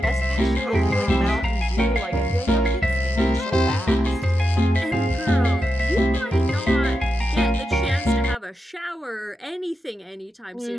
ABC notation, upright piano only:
X:1
M:4/4
L:1/8
Q:1/4=172
K:Cphr
V:1 name="Upright piano"
z2 [C=EG] z [CEG] z [CEG] z | z2 [DFB] z [DFB] z [DFB] z | z2 [C=EG] z [CEG] z [CEG] z | z2 [CFA] z [CFA] z [CFA] z |
z2 [C=EG] z [CEG] z [CEG] z | z2 [DFB] z [DFB] z [DFB] z |]